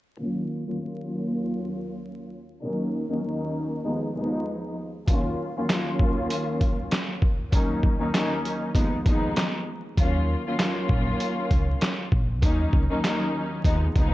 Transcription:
0.19 D#2 F#3 A#3 C#4 F4
0.67 D#2 F#3 A#3 C#4 F4
0.80 D#2 F#3 A#3 C#4 F4
2.62 D#2 F#3 A#3 C#4 D#4
3.09 D#2 F#3 A#3 C#4 D#4
3.24 D#2 F#3 A#3 C#4 D#4
3.84 D#2 F3 G#3 B3 D#4
4.16 D#2 F3 G#3 B3 D#4
5.08 D#2 F#3 A#3 C#4 F4, kick, closed hi-hat
5.56 D#2 F#3 A#3 C#4 F4
5.69 D#2 F#3 A#3 C#4 F4, snare, clap, closed hi-hat
5.99 kick
6.30 closed hi-hat
6.61 kick, closed hi-hat
6.91 snare, clap, closed hi-hat
7.22 kick
7.52 D#2 F#3 A#3 C#4 D#4, kick, closed hi-hat
7.83 kick
7.99 D#2 F#3 A#3 C#4 D#4
8.14 D#2 F#3 A#3 C#4 D#4, snare, clap, closed hi-hat
8.45 closed hi-hat
8.74 D#2 F3 G#3 B3 D#4, kick, closed hi-hat
9.06 D#2 F3 G#3 B3 D#4, kick, closed hi-hat
9.36 snare, clap, closed hi-hat
9.97 D#2 F#3 A#3 C#4 F4, kick, closed hi-hat
10.46 D#2 F#3 A#3 C#4 F4
10.59 D#2 F#3 A#3 C#4 F4, snare, clap, closed hi-hat
10.89 A#1, kick
11.20 closed hi-hat
11.51 C#2, kick, closed hi-hat
11.81 snare, clap, closed hi-hat
12.12 A#1, kick
12.42 D#2 F#3 A#3 C#4 D#4, kick, closed hi-hat
12.73 C#2, kick
12.89 D#2 F#3 A#3 C#4 D#4
13.04 D#2 F#3 A#3 C#4 D#4, snare, clap, closed hi-hat
13.64 D#2 F3 G#3 B3 D#4, kick, closed hi-hat
13.96 C#2 D#2 F3 G#3 B3 D#4, kick, closed hi-hat

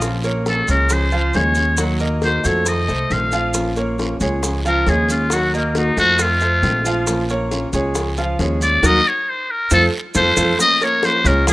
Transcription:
Already playing: A#1 F3 F4 F5
0.01 F3 A#3 C#4 F4, high bongo, long guiro, maracas
0.24 A#3 A#4 C#5, maracas
0.46 F3 A#3 C#4 F4 A4, high bongo, short guiro, maracas
0.68 C#2 G#3 A#3 C#4 F4 G#4 A#4 C#5, high bongo, short guiro, maracas
0.89 F3 G#3 C#4 F4 C5, high bongo, long guiro, maracas
1.11 F3 F4 F5, muted nylon-string guitar stroke, high bongo, maracas
1.33 D#2 C#3 F3 G#3 C#4 F4 G#4 C#5, high bongo, low bongo, short guiro, maracas
1.55 G#3 C#4 F4, high bongo, short guiro, maracas
1.77 D#3 F#3 A#3 D#4 F#4 F#5, high bongo, long guiro, maracas
1.99 A#3 A#4 D#5, maracas
2.22 D#3 A#3 D#4 F#4 C5, high bongo, short guiro, maracas
2.44 F2 A3 A#3 D#4 F#4 A4 C5 C#5, high bongo, short guiro, maracas
2.66 D#3 A3 C4 F4 D#5, high bongo, long guiro, maracas
2.88 C2 A3 A4 C5, muted nylon-string guitar stroke, high bongo, maracas
3.10 A#1 C3 D#3 A3 C4 F4 F5, high bongo, low bongo, short guiro, maracas
3.32 F3 A3 C4 F4 F5, high bongo, short guiro, maracas
3.53 F3 A#3 C#4 F4, high bongo, long guiro, maracas
3.76 A#3 A#4 C#5, maracas
3.98 F3 A#3 C#4 F4, high bongo, short guiro, maracas
4.20 C#2 G#3 A#3 C#4 F4 G#4 C#5, high bongo, short guiro, maracas
4.43 F3 G#3 C#4 F4, high bongo, long guiro, maracas
4.64 F3 F4 A#4 F5, muted nylon-string guitar stroke, high bongo, maracas
4.87 D#2 C#3 F3 G#3 C#4 F4 G#4 C#5, high bongo, low bongo, short guiro, maracas
5.08 G#3 C#4 F4, high bongo, short guiro, maracas
5.30 D#3 F#3 A#3 D#4 F#4 F#5, high bongo, long guiro, maracas
5.53 A#3 A#4 D#5, maracas
5.75 D#3 A#3 D#4 F#4, high bongo, short guiro, maracas
5.97 F2 A3 A#3 D#4 F#4 A4 C5, high bongo, short guiro, maracas
6.19 D#3 A3 C4 F4, high bongo, long guiro, maracas
6.41 A3 A4 C5, muted nylon-string guitar stroke, high bongo, maracas
6.62 A#1 C3 D#3 A3 C4 F4, high bongo, low bongo, short guiro, maracas
6.84 F3 A3 C4 F4 F5, high bongo, short guiro, maracas
7.06 F3 A#3 C#4 F4, high bongo, long guiro, maracas
7.29 A#3 A#4 C#5, maracas
7.51 F3 A#3 C#4 F4, high bongo, short guiro, maracas
7.73 C#2 G#3 A#3 C#4 F4 G#4 C#5, high bongo, short guiro, maracas
7.95 F3 G#3 C#4 F4, high bongo, long guiro, maracas
8.17 F3 F4 F5, muted nylon-string guitar stroke, high bongo, maracas
8.39 D#2 C#3 F3 G#3 C#4 F4 G#4 C#5, high bongo, low bongo, short guiro, maracas
8.61 G#3 C#4 F4 D5, high bongo, short guiro, maracas
8.83 D#2 F#3 A#3 D#4 F#4 A#4 D#5, low bongo, long guiro, maracas
9.08 C#5
9.30 C5
9.51 A#4
9.70 F2 F3 A3 C4 F4 A4 C5, low bongo, long guiro, maracas
10.14 F2 F3 A3 C4 F4 A4 C5, low bongo, long guiro, maracas
10.37 F2 F3 A3 C4 F4 A4 C5, low bongo, long guiro, maracas
10.59 F3 A#3 C#4 F4 D#5, high bongo, long guiro, maracas
10.81 A#3 A#4 C#5, maracas
11.03 F3 A#3 C#4 F4 C5, high bongo, short guiro, maracas
11.24 C#2 G#3 A#3 C#4 F4 G#4 A#4 C#5, high bongo, short guiro, maracas
11.47 F3 G#3 C#4 F4 G#4 F5, high bongo, long guiro, maracas

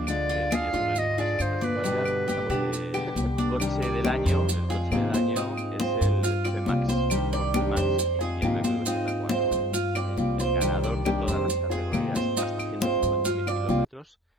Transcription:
Already playing: D2 D4
0.07 D3 G#3 D4 F4 D5, high conga, claves, maracas
0.29 F4, high conga, maracas
0.51 D3 G#3 D4 F4 G#4 F5, high conga, claves, maracas
0.73 G#2 G#3 D4 F4, high conga, maracas
0.95 D#5, muted nylon-string guitar stroke, high conga, maracas
1.18 G#3 D4 F4 G#4 D5, high conga, maracas
1.39 G2 D3 D4 F4 C5, high conga, claves, maracas
1.61 B4 D5, high conga, maracas
1.83 B2 D3 G3 B3 D4 G4, high conga, maracas
2.06 high conga, claves, maracas
2.27 D3 G3 B3 G4, high conga, maracas
2.49 B2 D3 G3 B3 D4 G4, high conga, maracas
2.72 muted nylon-string guitar stroke, high conga, maracas
2.94 D3 G3 B3 G4, high conga, claves, maracas
3.15 C2 D3 G3 B3 G4, high conga, maracas
3.38 D4, high conga, maracas
3.59 C3 D#3 G3 D4 G4, claves, maracas
3.82 D5, high conga, maracas
4.04 C3 D#3 G3 D4 G4, high conga, claves, maracas
4.25 F2 C5, high conga, maracas
4.48 muted nylon-string guitar stroke, high conga, maracas
4.70 G#3 C4 F4 G#4, high conga, maracas
4.91 G#2 C3 D#3 G#3 C4 F4, high conga, claves, maracas
5.13 G#3 C4 F4 C5, high conga, maracas
5.35 G#3 C4 D#4 F4, high conga, maracas
5.58 high conga, claves, maracas
5.79 G#3 C4 F4 C5, high conga, maracas
6.01 G2, high conga, maracas
6.23 F4, muted nylon-string guitar stroke, high conga, maracas
6.45 C4 F4 D5, high conga, claves, maracas
6.66 C2 G3 C4 F4, high conga, maracas
6.88 C4 F4 C5, high conga, maracas
7.10 C3 D#3 G3 D4 G4, claves, maracas
7.33 D5, high conga, maracas
7.54 C3 D#3 G3 D4 G4, high conga, claves, maracas
7.76 F2 C5, high conga, maracas
7.99 muted nylon-string guitar stroke, high conga, maracas
8.21 G#3 C4 F4 G#4, high conga, maracas
8.42 G#2 C3 D#3 G#3 C4 F4, high conga, claves, maracas
8.64 G#3 C4 F4 C5, high conga, maracas
8.86 G#3 C4 D#4 F4, high conga, maracas
9.08 high conga, claves, maracas
9.29 G#3 C4 F4 C5, high conga, maracas
9.51 G2, high conga, maracas
9.73 F4, muted nylon-string guitar stroke, high conga, maracas
9.95 C4 F4 D5, high conga, claves, maracas
10.17 C2 G3 C4 F4, high conga, maracas
10.39 C4 F4 C5, high conga, maracas
10.61 C3 D#3 G3 D4 G4, claves, maracas
10.84 D5, high conga, maracas
11.05 C3 D#3 G3 D4 G4, high conga, claves, maracas
11.27 F2 C5, high conga, maracas
11.48 muted nylon-string guitar stroke, high conga, maracas
11.70 G#3 C4 F4 G#4, high conga, maracas
11.92 G#2 C3 D#3 G#3 C4 F4, high conga, claves, maracas
12.14 G#3 C4 F4 C5, high conga, maracas
12.36 G#3 C4 D#4 F4, high conga, maracas
12.60 high conga, claves, maracas
12.80 G#3 C4 F4 C5, high conga, maracas
13.02 G2, high conga, maracas
13.25 F4, muted nylon-string guitar stroke, high conga, maracas
13.47 C4 F4 D5, high conga, claves, maracas
13.68 C2 G3 C4 F4, high conga, maracas

